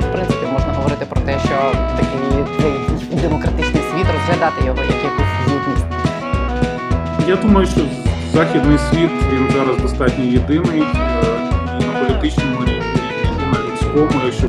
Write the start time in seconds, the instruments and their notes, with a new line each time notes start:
0.01 upright bass A1, steel-string acoustic guitar A2, tenor saxophone B3, kick, snare
0.15 snare
0.23 snare
0.29 steel-string acoustic guitar E3 A3 C#4 E4, tenor saxophone C#4, snare, hi-hat pedal
0.44 steel-string acoustic guitar C#4 E4, tenor saxophone E4, muted upright bass stroke, snare
0.58 upright bass E1, steel-string acoustic guitar G#2, kick, snare
0.73 snare
0.80 snare
0.87 steel-string acoustic guitar F#2, snare, hi-hat pedal
1.02 muted upright bass stroke, snare
1.16 upright bass E1, steel-string acoustic guitar E2, kick, snare
1.30 tenor saxophone E4, snare
1.37 snare
1.44 steel-string acoustic guitar E3 G#3 B3 E4, tenor saxophone F#4, snare, hi-hat pedal
1.58 steel-string acoustic guitar B3 E4, tenor saxophone G#4, muted upright bass stroke, snare
1.67 snare
1.73 upright bass B1, steel-string acoustic guitar B2, tenor saxophone E4, kick, snare
1.88 snare
1.95 snare
2.01 steel-string acoustic guitar E3 G#3 B3 E4, snare, hi-hat pedal
2.16 steel-string acoustic guitar B3 E4, tenor saxophone F#4, muted upright bass stroke, snare
2.23 snare
2.31 upright bass E1, steel-string acoustic guitar E2, tenor saxophone E4, kick, snare
2.45 tenor saxophone G#4, snare
2.52 snare
2.59 upright bass F#1, steel-string acoustic guitar E3 G#3 B3 E4, snare, hi-hat pedal
2.73 steel-string acoustic guitar B3 E4, muted upright bass stroke, snare
2.81 snare
2.88 upright bass G#1, steel-string acoustic guitar B2, kick, snare
3.03 muted upright bass stroke, snare
3.10 snare
3.16 upright bass A1, steel-string acoustic guitar E3 G#3 B3 E4, snare, hi-hat pedal
3.31 steel-string acoustic guitar B3 E4, floor tom
3.45 upright bass B1, steel-string acoustic guitar B2, kick, snare
3.60 tenor saxophone B4, snare
3.68 snare
3.74 steel-string acoustic guitar F#3 B3 D#4 F#4, tenor saxophone G#4, snare, hi-hat pedal
3.88 steel-string acoustic guitar D#4 F#4, tenor saxophone F#4, muted upright bass stroke, snare
4.03 upright bass F#2, steel-string acoustic guitar F#2, tenor saxophone D#4, kick, snare
4.18 snare
4.25 snare
4.31 steel-string acoustic guitar F#3 B3 D#4 F#4, tenor saxophone F#4, snare, hi-hat pedal
4.46 steel-string acoustic guitar D#4 F#4, muted upright bass stroke, snare
4.60 upright bass B1, steel-string acoustic guitar B2, kick, snare
4.75 tenor saxophone B4, snare
4.82 snare
4.89 steel-string acoustic guitar F#3 B3 D#4 F#4, tenor saxophone G#4, snare, hi-hat pedal
5.04 steel-string acoustic guitar D#4 F#4, tenor saxophone F#4, muted upright bass stroke, snare
5.18 upright bass F#2, steel-string acoustic guitar G#2, tenor saxophone D#4, kick, snare
5.33 snare
5.40 snare
5.47 steel-string acoustic guitar F#2, tenor saxophone F#4, snare, hi-hat pedal
5.61 muted upright bass stroke, snare
5.69 snare
5.76 upright bass E2, steel-string acoustic guitar E2, kick, snare
5.90 tenor saxophone F#4, snare
5.98 snare
6.04 steel-string acoustic guitar E3 G#3 B3 E4, tenor saxophone E4, snare, hi-hat pedal
6.19 steel-string acoustic guitar B3 E4, tenor saxophone C#4, muted upright bass stroke, snare
6.33 upright bass B1, steel-string acoustic guitar B2, kick, snare
6.48 tenor saxophone B3, snare
6.55 snare
6.62 steel-string acoustic guitar E3 G#3 B3 E4, snare, hi-hat pedal
6.76 steel-string acoustic guitar B3 E4, tenor saxophone F#4, snare
6.90 upright bass E2, steel-string acoustic guitar E2, tenor saxophone E4, kick, snare
7.05 snare
7.12 snare
7.19 steel-string acoustic guitar E3 G#3 B3 E4, snare, hi-hat pedal
7.34 steel-string acoustic guitar B3 E4, muted upright bass stroke, snare
7.48 upright bass B1, steel-string acoustic guitar B2, kick, snare
7.63 snare
7.70 snare
7.76 steel-string acoustic guitar E3 G#3 B3 E4, snare, hi-hat pedal
7.91 steel-string acoustic guitar B3 E4, snare
8.06 steel-string acoustic guitar E2, upright bass E2, kick, snare, crash
8.20 snare
8.34 steel-string acoustic guitar E3 G#3 B3 E4, tenor saxophone G3, snare, hi-hat pedal
8.48 tenor saxophone B3, steel-string acoustic guitar B3 E4, muted upright bass stroke, snare
8.56 snare
8.63 upright bass B1, steel-string acoustic guitar B2, tenor saxophone D4, kick, snare
8.70 snare
8.78 snare
8.91 steel-string acoustic guitar E3 G#3 B3 E4, tenor saxophone E4, snare, hi-hat pedal
9.06 steel-string acoustic guitar B3 E4, tenor saxophone G#4, snare
9.14 snare
9.21 upright bass E2, steel-string acoustic guitar E2, kick, snare
9.29 snare
9.36 snare
9.49 steel-string acoustic guitar E3 G#3 B3 E4, snare, hi-hat pedal
9.64 steel-string acoustic guitar B3 E4, muted upright bass stroke, snare
9.71 snare
9.78 upright bass B1, steel-string acoustic guitar B2, kick, snare
9.93 snare
10.07 steel-string acoustic guitar E3 G#3 B3 E4, snare, hi-hat pedal
10.21 steel-string acoustic guitar B3 E4, muted upright bass stroke, snare
10.29 snare
10.36 steel-string acoustic guitar E2, upright bass E2, kick, snare
10.50 snare
10.64 steel-string acoustic guitar E3 G#3 B3 E4, snare, hi-hat pedal
10.79 steel-string acoustic guitar B3 E4, tenor saxophone C#4, muted upright bass stroke, snare
10.87 snare
10.93 upright bass B1, steel-string acoustic guitar B2, tenor saxophone E4, kick, snare
11.08 snare
11.22 steel-string acoustic guitar E3 G#3 B3 E4, snare, hi-hat pedal
11.36 steel-string acoustic guitar B3 E4, snare
11.44 snare
11.51 upright bass E2, tenor saxophone C#4, kick, snare
11.65 tenor saxophone B3, snare
11.80 steel-string acoustic guitar E3 G#3 B3 E4, tenor saxophone G#3, snare, hi-hat pedal
11.94 tenor saxophone B3, steel-string acoustic guitar B3 E4, muted upright bass stroke, snare
12.02 snare
12.09 upright bass B1, steel-string acoustic guitar B2, kick, snare
12.23 snare
12.37 steel-string acoustic guitar E3 G#3 B3 E4, tenor saxophone B4, snare, hi-hat pedal
12.52 tenor saxophone C#5, muted upright bass stroke, snare
12.59 snare
12.66 upright bass A1, steel-string acoustic guitar A2, tenor saxophone B4, kick, snare
12.80 tenor saxophone A#4, snare
12.95 steel-string acoustic guitar E3 A3 C#4 E4, tenor saxophone A4, snare, hi-hat pedal
13.10 steel-string acoustic guitar C#4 E4, tenor saxophone B4, muted upright bass stroke, snare
13.17 snare
13.24 upright bass E1, steel-string acoustic guitar E2, tenor saxophone A#4, kick, snare
13.31 snare
13.38 tenor saxophone A4, snare
13.53 steel-string acoustic guitar E3 A3 C#4 E4, tenor saxophone G#4, snare, hi-hat pedal
13.66 steel-string acoustic guitar C#4 E4, tenor saxophone A4, muted upright bass stroke, snare
13.74 snare
13.81 upright bass A1, steel-string acoustic guitar A2, tenor saxophone G#4, kick, snare
13.96 tenor saxophone F#4, snare
14.10 steel-string acoustic guitar E3 A3 C#4 E4, tenor saxophone A4, snare, hi-hat pedal
14.24 steel-string acoustic guitar C#4 E4, muted upright bass stroke, snare
14.32 snare
14.39 upright bass E1, steel-string acoustic guitar E2, kick, snare